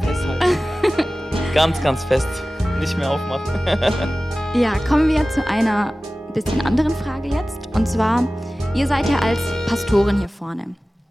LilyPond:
<<
  \new Staff \with { instrumentName = "Tenor saxophone" } { \time 12/8 \key f \minor \tempo 4. = 47 bes'8 aes'8 bes'8 bes'8 aes'8 bes'8 bes'8 aes'8 bes'8 bes'8 aes'8 bes'8 | c''4 r2. bes'2 | }
  \new Staff \with { instrumentName = "Grand piano" } { \time 12/8 \key f \minor <g' aes' ees''>8 <aes' ees'' g''>8 <g' aes' ees''>8 <g' aes' ees''>8 <aes' f'' g''>8 <g' aes' ees''>8 <g' aes' ees''>8 <aes' ees'' g''>8 <g' aes' ees''>8 <g' aes' ees''>8 <aes' ees'' g''>8 <g' aes' ees''>8 | <g' aes' bes'>8 <g' aes' ees''>8 <g' aes' ees''>8 <g' aes' ees''>8 <g' aes' ees''>8 <g' aes' ees''>8 <g' aes' c''>8 <g' aes' ees''>8 <g' aes' ees''>8 <g' aes' ees''>8 <g' aes' ees''>8 <g' aes' bes'>8 | }
  \new Staff \with { instrumentName = "Clean electric guitar" } { \time 12/8 \key f \minor <f c' ees' aes'>8 r4 <f c' ees' aes'>8 r2 r8 <f c' ees' aes'>8 r4 | r4. <f c' ees' aes'>8 r2 r8 <f c' ees' aes'>8 r4 | }
  \new Staff \with { instrumentName = "Tonewheel organ" } { \time 12/8 \key f \minor <aes ees' g''>1. | <aes c' e'>8 <f aes ees'>1~ <f aes ees'>4. | }
  \new Staff \with { instrumentName = "Fingered electric bass" } { \clef bass \time 12/8 \key f \minor f,,4. f,,4. f,4 f,,8 f,,4 c,8 | f,,4. f,,4. f,4 f,,8 f,,4 c,8 | }
  \new DrumStaff \with { instrumentName = "Drums" } \drummode { \time 12/8 <hh bd>8 hh8 hh8 <hh sn>8 hh8 <hh bd>8 <hh bd>8 hh8 hh8 <hh sn>8 hh8 <hh bd sn>8 | <hh bd>8 hh8 hh8 <hh sn>8 hh8 <hh bd>8 <hh bd>8 hh8 hh8 <hh sn>8 hh8 <hh bd sn>8 | }
>>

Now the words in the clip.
Festhalten. ganz, ganz fest. Nicht mehr aufmachen. Ja, kommen wir zu einer bisschen anderen Frage jetzt. Und zwar, ihr seid ja als Pastoren hier vorne.